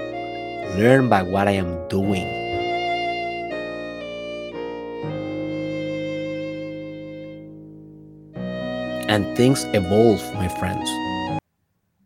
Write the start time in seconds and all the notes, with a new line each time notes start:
Already playing: A#1 C#4 D#4 F4 G#4 C#5 D#5
0.14 F5
0.62 C#4 F4 G#4 C#5 D#5
1.55 C#4 F4 G#4 C#5
2.04 A#1 F5
2.51 D4 F4 G#4 C5
3.49 D4 F4 G#4 C5 D#5
4.00 D5
4.53 D4 F4 G#4 A#4 C5
5.02 G#1 D#4 G4 G#4 C5
5.10 C5
8.35 B1 D#5
8.61 B3
8.86 D#4
9.11 G#4
9.35 D#5 F#5
9.59 B4
9.84 D#5
10.09 B4
10.32 D#5 G#5
10.56 D#4
10.80 B3 A#5
11.04 F#2
11.27 G#1 G#5